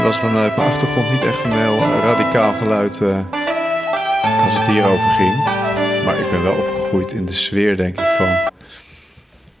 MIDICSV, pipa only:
0, 0, Header, 1, 2, 480
1, 0, Start_track
1, 0, Tempo, 607287
1, 470, Time_signature, 4, 2, 24, 8
1, 3347, Tempo, 624350
1, 6625, End_track
2, 0, Start_track
2, 0, Title_t, "Pipa"
2, 0, Program_c, 0, 105
2, 0, Note_on_c, 0, 64, 64
2, 440, Note_off_c, 0, 64, 0
2, 480, Note_on_c, 0, 62, 70
2, 924, Note_off_c, 0, 62, 0
2, 960, Note_on_c, 0, 60, 63
2, 1177, Note_off_c, 0, 60, 0
2, 1197, Note_on_c, 0, 62, 66
2, 1415, Note_off_c, 0, 62, 0
2, 1438, Note_on_c, 0, 62, 68
2, 1572, Note_off_c, 0, 62, 0
2, 1572, Note_on_c, 0, 64, 68
2, 1882, Note_off_c, 0, 64, 0
2, 1919, Note_on_c, 0, 64, 68
2, 2139, Note_off_c, 0, 64, 0
2, 2632, Note_on_c, 0, 62, 80
2, 2741, Note_off_c, 0, 62, 0
2, 2744, Note_on_c, 0, 64, 75
2, 3079, Note_off_c, 0, 64, 0
2, 3107, Note_on_c, 0, 67, 77
2, 3331, Note_off_c, 0, 67, 0
2, 3350, Note_on_c, 0, 69, 80
2, 3458, Note_off_c, 0, 69, 0
2, 3466, Note_on_c, 0, 69, 78
2, 3576, Note_off_c, 0, 69, 0
2, 3598, Note_on_c, 0, 67, 74
2, 3690, Note_off_c, 0, 67, 0
2, 3698, Note_on_c, 0, 67, 67
2, 3815, Note_off_c, 0, 67, 0
2, 3818, Note_on_c, 0, 69, 75
2, 4264, Note_off_c, 0, 69, 0
2, 4299, Note_on_c, 0, 67, 78
2, 4518, Note_off_c, 0, 67, 0
2, 4527, Note_on_c, 0, 62, 66
2, 4750, Note_off_c, 0, 62, 0
2, 4773, Note_on_c, 0, 60, 53
2, 4810, Note_off_c, 0, 60, 0
2, 4819, Note_on_c, 0, 60, 40
2, 4873, Note_off_c, 0, 60, 0
2, 4883, Note_on_c, 0, 60, 42
2, 4927, Note_off_c, 0, 60, 0
2, 4937, Note_on_c, 0, 60, 30
2, 4987, Note_off_c, 0, 60, 0
2, 4996, Note_on_c, 0, 60, 34
2, 5051, Note_off_c, 0, 60, 0
2, 5064, Note_on_c, 0, 60, 35
2, 5110, Note_off_c, 0, 60, 0
2, 5119, Note_on_c, 0, 60, 37
2, 5159, Note_off_c, 0, 60, 0
2, 5169, Note_on_c, 0, 60, 29
2, 5219, Note_off_c, 0, 60, 0
2, 5228, Note_on_c, 0, 60, 34
2, 5275, Note_off_c, 0, 60, 0
2, 5284, Note_on_c, 0, 60, 34
2, 5339, Note_off_c, 0, 60, 0
2, 5354, Note_on_c, 0, 60, 38
2, 5404, Note_off_c, 0, 60, 0
2, 6227, Note_on_c, 0, 64, 75
2, 6561, Note_off_c, 0, 64, 0
2, 6600, Note_on_c, 0, 67, 73
2, 6625, Note_off_c, 0, 67, 0
2, 6625, End_track
0, 0, End_of_file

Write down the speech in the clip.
was vanuit mijn achtergrond niet echt een heel radicaal geluid eh, als het hierover ging. Maar ik ben wel opgegroeid in de sfeer, denk ik, van...